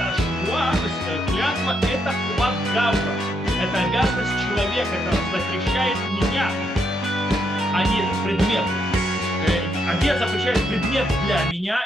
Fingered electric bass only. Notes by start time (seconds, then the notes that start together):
0.18 E2
1.01 F#2
1.56 F#2
2.38 G2
3.48 B1
3.75 B1
4.58 E2
5.39 F#2
5.94 F#2
6.76 G2
7.85 F#2
8.11 F#2
8.40 G#2
8.66 F#2
8.93 F#2
9.21 F#2
9.47 F#2
10.01 F#2
10.56 C#2
10.83 C#2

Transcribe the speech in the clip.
швуа, то есть э, клятва, это хуват гавра. Это обязанность человека, это запрещает меня, а не предмет. То есть э, обед запрещает предмет для меня